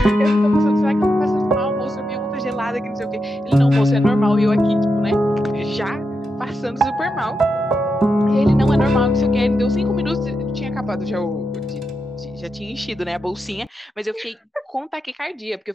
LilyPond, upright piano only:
\new Staff \with { instrumentName = "Upright piano" } { \time 4/4 \key cis \minor \tempo 4 = 53 << { r1 | r2 r8 gis''8 e''16 cis''8. | r1 | } \\ { gis8 dis'8 fis'8 cis''2 cis8 | gis8 e'8 gis'2 r8 gis8 | <cis, gis, gis cis' e' b'>1 | } >> }